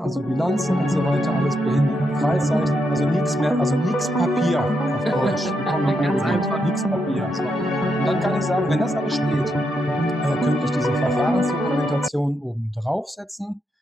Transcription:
0.05 analog synth pad C#3 A3 F#4 C#5, synth arpeggio sound F#3
0.16 synth arpeggio sound C#4
0.27 synth arpeggio sound F#3
0.48 synth arpeggio sound F#4
0.59 synth arpeggio sound F#3
0.70 synth arpeggio sound F#3
0.81 synth arpeggio sound C#4
0.92 synth arpeggio sound F#3
1.13 synth arpeggio sound F#4
1.24 synth arpeggio sound E3
1.35 synth arpeggio sound F#3
1.67 synth arpeggio sound F#4
1.78 synth arpeggio sound D3, analog synth pad D3 D5
1.89 synth arpeggio sound A3
2.00 synth arpeggio sound D3
2.21 synth arpeggio sound D4
2.32 synth arpeggio sound D3
2.43 synth arpeggio sound D3
2.53 synth arpeggio sound A3
2.64 synth arpeggio sound D3
2.86 synth arpeggio sound D4
2.97 synth arpeggio sound C#3
3.07 synth arpeggio sound E3
3.40 synth arpeggio sound D4
3.51 analog synth pad B3, synth arpeggio sound B3
3.61 synth arpeggio sound F#4
3.72 synth arpeggio sound B3
3.94 synth arpeggio sound B4
4.05 synth arpeggio sound B3
4.15 synth arpeggio sound B3
4.26 synth arpeggio sound F#4
4.37 synth arpeggio sound B3
4.59 synth arpeggio sound B4
4.69 synth arpeggio sound A3
4.80 synth arpeggio sound C#4
5.13 synth arpeggio sound B4
5.23 synth arpeggio sound G3, analog synth pad A3 G4
5.34 synth arpeggio sound D4
5.45 synth arpeggio sound G3
5.66 synth arpeggio sound G4
5.77 synth arpeggio sound G3
5.88 synth arpeggio sound G3
5.99 synth arpeggio sound D4
6.10 synth arpeggio sound G3
6.31 synth arpeggio sound G3
6.42 synth arpeggio sound G3
6.53 synth arpeggio sound G3
6.85 synth arpeggio sound G3
6.96 analog synth pad C#3 F#4 C#5, synth arpeggio sound F#3
7.07 synth arpeggio sound C#4
7.18 synth arpeggio sound F#3
7.39 synth arpeggio sound F#4
7.50 synth arpeggio sound F#3
7.61 synth arpeggio sound F#3
7.71 synth arpeggio sound C#4
7.82 synth arpeggio sound F#3
8.04 synth arpeggio sound F#4
8.15 synth arpeggio sound E3
8.25 synth arpeggio sound F#3
8.58 synth arpeggio sound F#4
8.69 analog synth pad D3 F#4 D5, synth arpeggio sound D3
8.79 synth arpeggio sound A3
8.90 synth arpeggio sound D3
9.12 synth arpeggio sound D4
9.23 synth arpeggio sound D3
9.33 synth arpeggio sound D3
9.44 synth arpeggio sound A3
9.55 synth arpeggio sound D3
9.77 synth arpeggio sound D4
9.87 synth arpeggio sound C#3
9.98 synth arpeggio sound E3
10.30 synth arpeggio sound D4
10.41 analog synth pad B3, synth arpeggio sound B3
10.52 synth arpeggio sound F#4
10.63 synth arpeggio sound B3
10.84 synth arpeggio sound B4
10.95 synth arpeggio sound B3
11.06 synth arpeggio sound B3
11.17 synth arpeggio sound F#4
11.28 synth arpeggio sound B3
11.49 synth arpeggio sound B4
11.60 synth arpeggio sound A3
11.71 synth arpeggio sound C#4
12.03 synth arpeggio sound B4

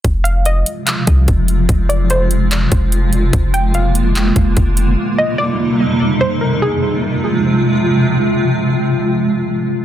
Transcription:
0.04 808-style bass F1, ambient pad C3 F3 G#3 F4, kick, closed hi-hat
0.24 synth pluck F5, closed hi-hat
0.45 synth pluck D#5, closed hi-hat
0.66 closed hi-hat
0.87 clap, closed hi-hat
1.07 808-style bass C2, kick, closed hi-hat
1.28 808-style bass F1, kick, closed hi-hat
1.48 closed hi-hat
1.69 808-style bass F1, kick, closed hi-hat
1.89 synth pluck D5, closed hi-hat
2.10 synth pluck C5, closed hi-hat
2.31 closed hi-hat
2.51 clap, closed hi-hat
2.72 808-style bass F1, kick, closed hi-hat
2.92 closed hi-hat
3.13 closed hi-hat
3.33 808-style bass F1, ambient pad D3 A#3, kick, closed hi-hat
3.54 synth pluck G5, closed hi-hat
3.74 synth pluck F5, closed hi-hat
3.95 closed hi-hat
4.16 clap, closed hi-hat
4.36 808-style bass F1, kick, closed hi-hat
4.57 808-style bass F1, kick, closed hi-hat
4.77 closed hi-hat
4.98 ambient pad F2 C3 G3 D#4
5.18 synth pluck D#5
5.38 synth pluck D5
6.21 synth pluck C5
6.41 synth pluck A#4
6.62 ambient pad C3 F3 G#3 F4, synth pluck G#4

